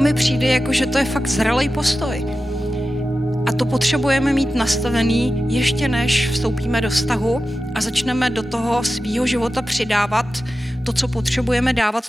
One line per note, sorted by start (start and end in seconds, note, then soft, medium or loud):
0.00 9.42 B1 medium
0.00 9.42 B2 medium
0.00 9.42 G#3 medium
0.00 9.42 D#4 medium
0.00 9.43 G#4 medium
0.00 9.44 F#5 medium
9.43 11.80 B1 medium
9.43 11.80 B2 medium
9.43 11.80 B3 medium
11.34 11.80 F#4 medium